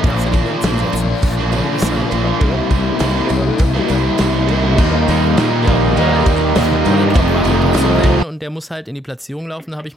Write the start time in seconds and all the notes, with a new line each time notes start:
0.03 A#1 A#2 F3 A#3 D4, kick, ride
0.33 A#2 F3 A#3 D4, kick, snare, ride, tambourine
0.47 F3 A#3 D4
0.63 A#1 A#2 F3 A#3 D4, snare, ride, tambourine
0.78 F3 A#3 D4
0.93 A#1 A#2 F3 A#3, muted overdriven electric guitar stroke, ride, tambourine
0.97 D4
1.08 F3 A#3 D4
1.22 A#1, kick, ride, tambourine
1.38 F3 A#3 D4, snare
1.52 A#2 F3 A#3 D4, ride, tambourine
1.66 F3 A#3 D4
1.81 A#1 A#2 F3 A#3 D4, snare, ride, tambourine
1.96 F3 A#3 D4
2.10 A#1 A#2 F3 A#3 D4, ride, tambourine
2.25 F3 A#3 D4
2.40 C2 C3 G3 A#3 E4, kick, ride, tambourine
2.70 C2 C3 G3 A#3 E4, kick, ride, tambourine
2.85 G3 A#3 E4
2.99 C2 C3 G3 A#3 E4, snare, ride, tambourine
3.14 G3 A#3 E4
3.29 C2 C3 G3 A#3, muted overdriven electric guitar stroke, ride, tambourine
3.33 E4
3.45 G3 A#3 E4
3.58 C2, kick, ride, tambourine
3.74 G3 A#3 E4, snare
3.88 C2 C3 G3 A#3 E4, ride, tambourine
4.04 G3 A#3 E4
4.18 C2 C3 G3 A#3 E4, snare, ride, tambourine
4.33 G3 A#3 E4
4.48 C3 G3 A#3 E4, ride, tambourine
4.63 G3 A#3 E4
4.77 D#2 D#3 G3 A#3 D#4 G4 D5 D#5 A#5, kick, crash, tambourine
5.08 D#2 D#3 G3 A#3 D#4, ride, tambourine
5.37 A#2 D#3 G3 A#3 D#4, snare, ride, tambourine
5.67 A#1 D#3 G3 A#3 D#4, kick, ride, tambourine
5.96 D#2 D#3 G3 A#3 D#4, ride, tambourine
6.26 D#2 D#3 G3 A#3 D#4, kick, ride, tambourine
6.55 D#2 D#3 G3 A#3 D#4, snare, ride, tambourine
6.85 G2 D#3 G3 A#3 D#4, ride, tambourine
7.14 F1 F2 C3 D#3 F3 A3 D#4 F4 C5 A5, kick, ride, tambourine
7.43 F1 F2 C3 D#3 F3 A3 D#4, ride, tambourine
7.73 C2 F2 C3 D#3 F3 A3 D#4, snare, ride, tambourine
8.03 C2 F2 C3 D#3 F3 A3 D#4, kick, ride, tambourine